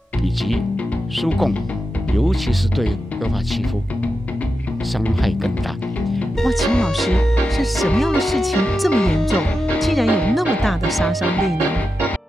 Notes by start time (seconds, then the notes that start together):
0.13 A#1 A#2 F3
0.40 A#2 F3
0.52 D2 A#2 G3
0.79 A#2 F3
0.92 D2 A#2 F3
1.18 A#2 F3
1.30 G1 A#2 G3
1.56 A#2 F3
1.69 G#1 G#2 D#3
1.95 D#2 G#2 D#3
2.08 C2 G#2 F3
2.34 G#2 D#3
2.47 F#1 G#2 D#3
2.72 G#2 D#3
2.86 D2 G#2 F3
3.12 G#2 D#3
3.24 D#1 D#2 A#2
3.50 D#2 A#2
3.64 G1 D#2 C3
3.90 D#2 A#2
4.03 G1 D#2 A#2
4.28 D#2 A#2
4.41 C2 D#2 C3
4.67 D#2 A#2
4.80 A#1 A#2 F3
5.06 F2 A#2 F3
5.18 D2 A#2 G3
5.44 A#2 F3
5.57 G#1 A#2 F3
5.82 A#2 F3
5.96 D2 A#2 G3
6.21 A#2 F3
6.35 D#1 A#4
6.59 D#3 G3 A#3 C#4 D#4 F4 G4 C#5
6.73 G1
6.98 D#3 G3 A#3 C#4 D#4 F4 A#4
7.11 A#1 A#4
7.37 D#3 G3 A#3 C#4 D#4 F4 G4
7.51 G#1
7.75 D#3 G3 A#3 C#4 D#4 F4 A#4
7.80 G4
7.89 G1
7.93 G4
8.14 D#3 G3 A#3 C#4 D#4 F4 F#4 A#4
8.28 C#2 F#4
8.53 D#3 G3 A#3 C#4 D#4 F4 G4 A#4
8.67 G1
8.92 D#3 G3 A#3 C#4 D#4 F4 G4
9.06 G1 D#4
9.30 D#3 G3 A#3 C#4 D#4 F4 A#4
9.45 D#1 D#4
9.69 D#3 G3 A#3 C#4 D#4 F4 G4
9.82 G1
10.07 D#3 G3 A#3 C#4 D#4 F4 G4 D#5
10.22 A#1
10.45 D#3 G3 A#3 C#4 D#4 F4 G4 G5
10.59 G#1 F5
10.83 D#3 G3 A#3 C#4 D#4 F4 G4
10.98 G1 D#5
11.21 D#3 G3 A#3 C#4 D#4 F4 G4
11.37 C#2 G5
11.60 D#3 G3 A#3 C#4 D#4 F4 G4
11.75 G1
11.99 D#3 G3 A#3 C#4 D#4 F4 A#4 A#5
12.13 G1